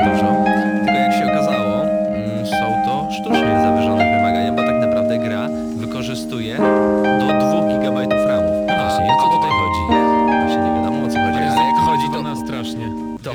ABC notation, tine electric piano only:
X:1
M:4/4
L:1/8
Q:"Swing 16ths" 1/4=73
K:Eb
V:1 name="Tine electric piano"
[G,A,Ec]8 | [B,EG_de]8 | [A,EGc]8 | [B,EGd]8 |]